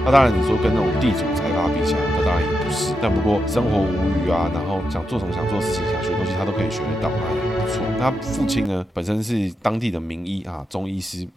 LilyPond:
<<
  \new Staff \with { instrumentName = "Violin section" } { \time 3/4 \key d \major \tempo 4 = 104 fis''4. e''8 d''4 | a''4. fis''8 e''4 | d''2 r4 | a''2 e''8 fis''8 |
fis''4. e''8 cis''4 | }
  \new Staff \with { instrumentName = "Violin section" } { \time 3/4 \key d \major <a' d''>2.~ | <a' d''>2. | <a' d''>2~ <a' d''>8 r8 | <a' cis''>2.~ |
<a' cis''>2. | }
  \new Staff \with { instrumentName = "Cello section" } { \time 3/4 \key d \major fis'4. e'8 d'4 | a'4. fis'8 e'4 | d'2 r4 | a'2 e'8 fis'8 |
fis'4. e'8 cis'4 | }
  \new Staff \with { instrumentName = "French horn section" } { \time 3/4 \key d \major fis'4. e'8 d'4 | a'4. fis'8 e'4 | d'2 r4 | a'2 e'8 fis'8 |
fis'4. e'8 cis'4 | }
  \new Staff \with { instrumentName = "Viola section" } { \time 3/4 \key d \major << { fis'2.~ | fis'2. | fis'2.~ | fis'2 e'4~ |
e'2. | } \\ { a16 g16 a16 a16 g16 a16 a16 r8 a16 r16 a16 | a16 g16 a16 a16 g16 a16 a16 r8 a16 r16 a16 | a16 g16 a16 a16 g16 a16 a16 r8 a16 r16 a16 | a16 g16 a16 a16 g16 a16 a16 r8 a16 r16 a16 |
a16 g16 a16 a16 g16 a16 a16 r8 a16 r16 a16 | } >> }
  \new Staff \with { instrumentName = "Double bass section" } { \clef bass \time 3/4 \key d \major d,16 d,16 d,16 d,16 d,16 d,16 d,16 r8 d,16 r16 d,16 | d,16 d,16 d,16 d,16 d,16 d,16 d,16 r8 d,16 r16 d,16 | d,16 d,16 d,16 d,16 d,16 d,16 d,16 r8 d,16 r16 d,16 | a,,16 a,,16 a,,16 a,,16 a,,16 a,,16 a,,16 r8 a,,16 r16 a,,16 |
a,,16 a,,16 a,,16 a,,16 a,,16 a,,16 a,,16 r8 a,,16 r16 a,,16 | }
>>